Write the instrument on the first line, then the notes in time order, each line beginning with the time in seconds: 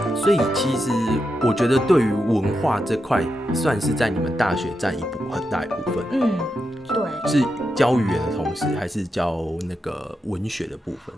honky-tonk piano
Already playing: D5 A5 D6
0.05 A3 D4 F4
0.23 E5 E6
0.38 G1 G2 D5 D6
0.56 C5 C6
0.73 G3 D4 F4
0.90 B4 B5
1.07 D2 D3
1.41 G3 D4 F4 E5 E6
1.59 D5 D6
1.75 C2 C3 C5 G5 C6
2.10 G3 C4 E4
2.43 G1 G2
2.79 G3 C4 E4
3.15 C2 C3
3.48 E2 E3
3.82 D2 D3
4.16 E2 E3
4.51 F3 A4 A5
4.85 A3 C4
5.02 C5 C6
5.20 C3
5.34 A4 A5
5.53 A3 C4
5.71 D5 D6
5.87 F3 A4 C5 C6
6.21 A3 C4 D5 D6
6.39 C5 C6
6.56 C3
6.89 A3 C4 E5 E6
7.24 D3 F#4 D5 D6
7.42 A#4 A#5
7.59 A3 C4 D4
7.76 C5 C6
7.93 A2
8.08 A4 A5
8.26 A3 C4 D4
8.45 G4 G5
8.61 D3 F#4 F#5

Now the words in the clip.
所以其实我觉得对于文化这块，算是在你们大学占一部很大一部分，嗯，对，是教语言的同时，还是教那个文学的部分？